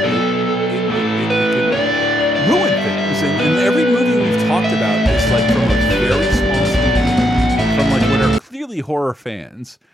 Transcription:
0.03 B2 F#3 B3 A4
0.88 A2 E3 A3
1.30 B4
1.70 D2 A2 D3 D5
2.35 D5
2.53 G2 D3 G3
2.78 E5
2.98 E5
3.36 B2 F#3 B3 B4
4.20 A2 E3 A3
4.64 E5
5.04 D1 D2 A2 D3 D5, kick, closed hi-hat
5.26 B1, closed hi-hat
5.38 closed hi-hat
5.48 B1, snare, closed hi-hat
5.53 C#5
5.69 D5, kick, closed hi-hat
5.81 closed hi-hat
5.88 G1 G2 D3 G3 B4, closed hi-hat
6.09 G1 D5, closed hi-hat
6.22 closed hi-hat
6.32 G1, kick, snare, closed hi-hat
6.53 A1, closed hi-hat
6.65 closed hi-hat
6.72 B1 B2 F#3 B3 D5, kick, closed hi-hat
6.95 A1 F#5, kick, closed hi-hat
7.07 snare, closed hi-hat
7.17 A1, snare, closed hi-hat
7.38 kick, closed hi-hat
7.49 closed hi-hat
7.58 A1 A2 E3 A3 E5, closed hi-hat
7.79 A1 E5, closed hi-hat
7.90 closed hi-hat
8.00 A1 A4, snare, closed hi-hat
8.21 C#2, closed hi-hat
8.33 closed hi-hat

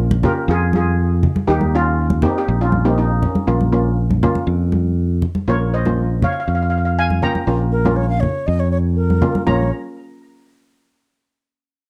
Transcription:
Already playing: A#1
0.11 high conga
0.23 A#3 C#4 F4 G4 A#4, low conga
0.48 F2 F4 G#4
0.73 F4 G#4, high conga
1.23 low conga
1.36 high conga
1.47 D#2 A#3 D#4 G4
1.61 high conga
1.75 C#4 F4
2.10 high conga
2.22 A#3 C4 D#4 G4, low conga
2.38 D#4 G4
2.48 A#1
2.61 C#4 F4
2.72 high conga
2.85 A#3 C4 D#4 G4
2.98 A#3 D#4
3.22 A#3 C#4, low conga
3.35 high conga
3.47 A#1 A#3 C#4 F4
3.61 high conga
3.73 A#3 C#4 F4
4.11 high conga
4.23 A#3 C#4 F4, low conga
4.35 high conga
4.47 F2
4.72 high conga
5.22 low conga
5.35 high conga
5.48 A#1 A#3 C#4 F4 A#4 C#5
5.74 C5 D#5
5.85 A#3 C#4 F4, high conga
6.22 C#5 F5, high conga, low conga
6.32 F5
6.40 F5
6.48 F2 F5
6.55 F5
6.62 F5
6.70 F5
6.78 F5
6.85 F5
6.99 F5 G#5
7.10 high conga
7.22 A#3 C#4 F4 G5 A#5, low conga
7.35 high conga
7.47 A#1 A#3 C#4 F4
7.72 A#4
7.85 A#3 C#4 F4, high conga
7.96 C#5
8.09 F5
8.20 C#5, low conga
8.47 F2 D#5
8.60 C#5
8.71 C#5
8.96 A#4
9.10 high conga
9.22 A#3 C#4 F4, low conga
9.35 high conga
9.47 A#1 A#3 C#4 F4 C#5 A#5, high conga

